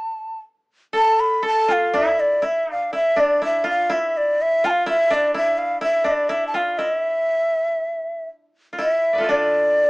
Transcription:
0.00 0.37 A4 medium
0.00 0.39 A5 loud
0.93 1.42 A4 medium
0.93 1.21 A5 medium
1.20 1.44 B5 medium
1.43 3.33 A4 medium
1.43 1.73 A5 medium
1.68 2.00 F4 medium
1.68 1.99 F5 medium
1.94 2.42 E4 medium
1.98 2.21 E5 medium
2.20 2.46 D5 medium
2.42 2.71 E4 medium
2.42 2.68 E5 medium
2.71 2.92 D4 medium
2.71 2.92 F5 medium
2.93 3.41 E4 medium
2.93 3.22 E5 medium
3.16 5.10 D4 medium
3.16 3.42 D5 medium
3.42 3.70 E4 medium
3.42 3.65 E5 medium
3.64 3.96 F4 medium
3.69 3.95 F5 medium
3.90 4.70 E4 medium
3.90 4.19 E5 medium
4.17 4.43 D5 medium
4.42 4.67 E5 medium
4.64 4.92 F4 medium
4.64 4.71 A5 medium
4.70 4.87 F5 medium
4.86 5.34 E4 medium
4.86 5.15 E5 medium
5.10 6.04 D4 medium
5.10 5.35 D5 medium
5.34 5.81 E4 medium
5.34 5.59 E5 medium
5.58 5.81 F5 medium
5.81 6.29 E4 medium
5.81 6.08 E5 medium
6.04 8.47 D4 medium
6.04 6.31 D5 medium
6.29 6.60 E4 medium
6.29 6.47 E5 medium
6.48 6.57 A5 medium
6.54 6.85 F4 medium
6.54 6.79 F5 medium
6.78 8.78 E4 medium
6.78 6.95 D#5 medium
6.95 8.28 E5 medium
8.73 8.84 F4 soft
8.78 9.23 E4 medium
8.78 9.31 E5 medium
9.13 9.89 B4 soft
9.13 9.89 D5 soft
9.18 9.89 F4 soft
9.18 9.89 A4 soft
9.24 9.89 E4 soft
9.29 9.89 D4 medium
9.29 9.89 D5 medium

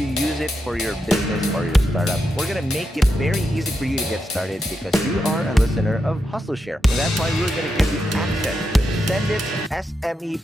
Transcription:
0.16 closed hi-hat medium
0.48 closed hi-hat medium
0.79 closed hi-hat medium
1.11 snare loud
1.11 closed hi-hat loud
1.43 closed hi-hat medium
1.74 kick medium
1.74 closed hi-hat medium
2.07 closed hi-hat medium
2.38 closed hi-hat medium
2.70 closed hi-hat medium
3.02 kick loud
3.02 closed hi-hat medium
3.33 closed hi-hat medium
3.66 closed hi-hat medium
3.98 closed hi-hat medium
4.30 closed hi-hat medium
4.61 closed hi-hat medium
4.93 snare loud
4.93 closed hi-hat medium
5.25 closed hi-hat medium
5.57 kick medium
5.57 closed hi-hat medium
6.84 kick loud
6.84 crash loud
7.17 ride medium
7.48 ride medium
7.80 kick medium
7.80 snare loud
7.80 ride loud
8.11 ride medium
8.44 ride medium
8.75 kick loud
8.75 ride loud
9.07 ride medium
9.39 ride medium

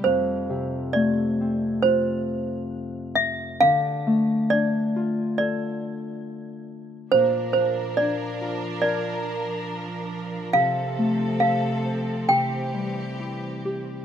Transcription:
0.00 0.95 A3 medium
0.00 1.40 C4 medium
0.00 0.90 C5 medium
0.06 3.68 F2 medium
0.50 3.68 C3 soft
0.93 4.06 A3 medium
0.93 1.86 D5 medium
1.41 4.41 C4 soft
1.82 4.37 F4 medium
1.82 3.21 C5 medium
3.15 3.58 E5 medium
3.61 7.18 D3 medium
3.61 4.53 F5 loud
4.07 7.20 A3 medium
4.50 7.31 D4 soft
4.50 5.37 D5 medium
4.96 7.48 F4 medium
5.38 7.20 A4 medium
5.38 6.65 D5 medium
7.12 10.60 A#2 medium
7.12 12.25 F3 medium
7.12 10.51 D4 medium
7.12 10.51 A#4 medium
7.12 7.31 C5 medium
7.53 10.60 F3 medium
7.53 7.99 C5 medium
7.97 10.79 D4 medium
7.97 8.80 D5 medium
8.41 10.94 F4 medium
8.82 10.96 A#4 medium
8.82 10.59 D5 medium
10.53 12.28 C3 medium
10.53 14.04 C4 medium
10.53 12.28 A4 medium
10.53 11.37 F5 loud
10.98 14.04 A3 soft
11.40 13.62 A4 medium
11.40 12.25 F5 medium
11.86 13.84 C5 medium
12.29 14.04 C3 medium
12.29 14.04 E3 medium
12.29 14.04 G4 medium
12.29 13.61 G5 medium
12.74 14.04 G3 soft
13.20 14.04 E4 soft
13.65 14.04 G4 medium

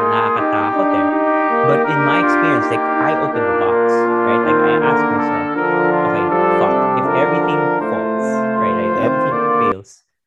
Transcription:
0.00 0.36 A#3 medium
0.00 0.38 F4 medium
0.00 0.39 G#4 medium
0.37 0.74 D#4 medium
0.37 1.83 D#4 medium
0.37 1.11 G4 medium
0.75 1.11 D4 medium
1.12 1.48 D#4 medium
1.12 1.84 G4 medium
1.50 1.85 A#3 medium
1.85 2.62 D4 medium
1.85 2.59 G4 medium
1.85 2.21 A#4 medium
2.22 2.60 F4 medium
2.59 3.32 A#3 medium
2.59 2.95 D#4 medium
2.59 3.32 G4 medium
2.96 3.32 D#4 medium
3.32 4.40 A#2 medium
3.32 4.08 A#3 medium
3.32 4.06 A#3 medium
3.32 3.69 D4 medium
3.70 4.79 F4 medium
4.06 5.26 A#3 medium
4.06 4.45 D4 medium
4.43 4.82 D#3 medium
4.43 4.82 C4 medium
4.81 5.55 D3 medium
4.81 5.30 A#3 medium
4.81 5.18 A#4 medium
5.18 5.55 A4 medium
5.55 6.29 D3 medium
5.55 6.27 F3 medium
5.55 7.78 D4 medium
5.55 5.92 A#4 medium
5.92 6.29 F4 medium
6.30 6.67 F3 medium
6.30 7.06 G3 medium
6.30 6.78 A4 medium
6.68 7.07 C3 medium
7.05 7.81 D3 medium
7.05 7.81 F3 medium
7.05 7.41 A#4 medium
7.43 7.80 A#4 medium
7.81 8.21 A2 medium
7.81 8.91 A3 medium
7.81 9.72 F4 medium
7.81 8.53 C5 medium
8.19 8.56 C3 medium
8.57 8.94 F3 medium
8.57 9.33 C5 medium
8.95 9.31 D#3 medium
8.95 9.31 C4 medium
9.31 9.68 D3 medium
9.31 9.72 A#3 medium
9.31 9.72 D5 medium
9.69 9.72 C3 medium

